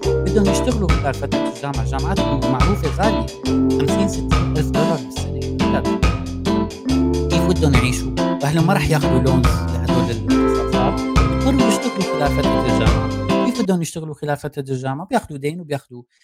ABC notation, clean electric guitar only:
X:1
M:4/4
L:1/16
Q:"Swing 16ths" 1/4=70
K:Aphr
V:1 name="Clean electric guitar"
z2 [B,DE] z3 [B,DE] z3 [B,DE] [B,DE] z2 [B,DE] z | z2 [G,A,E] z3 [G,A,E] z3 [G,A,E] [G,A,E] z2 [G,A,E] z | z2 [F,CE] z3 [F,CE] z3 [F,CE] [F,CE] z2 [F,CE] z | z2 [G,CE] z3 [G,CE] z3 [G,CE] [G,CE] z2 [G,CE] z |]